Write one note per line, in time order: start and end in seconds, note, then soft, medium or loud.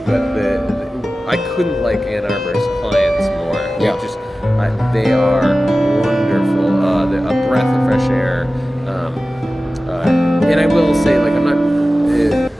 0.06 0.63 A#2 medium
0.06 0.67 A#3 medium
0.06 2.56 C4 soft
0.06 0.42 D5 soft
0.43 0.69 D5 medium
0.69 1.25 A#3 medium
0.69 1.32 D5 soft
1.04 1.93 A#4 medium
1.32 1.88 F3 medium
1.32 2.28 C5 loud
1.94 2.50 A#3 medium
2.29 2.54 C5 loud
2.54 3.13 B2 medium
2.54 2.91 B4 loud
2.92 3.53 D5 loud
3.18 3.75 G3 soft
3.18 5.02 G4 soft
3.53 3.80 C5 medium
3.80 4.38 B2 medium
3.80 5.05 B4 medium
4.43 4.79 A2 medium
4.79 5.05 B2 medium
5.05 7.52 C3 medium
5.05 5.41 C4 medium
5.41 6.30 G3 medium
5.41 6.02 D4 medium
5.68 6.66 E4 loud
6.03 7.28 D4 loud
6.31 6.66 G3 soft
6.67 6.91 G3 soft
6.93 7.55 G3 soft
7.30 8.18 C4 medium
7.55 10.01 C3 medium
7.55 7.90 B3 medium
7.92 9.78 B3 medium
9.16 10.01 G4 soft
9.43 10.06 E4 soft
10.03 12.48 F3 medium
10.03 10.40 A3 soft
10.03 10.41 C4 loud
10.40 12.48 A3 medium
10.40 11.03 D4 medium
10.70 11.67 E4 loud
11.06 12.29 D4 loud
12.31 12.48 C4 medium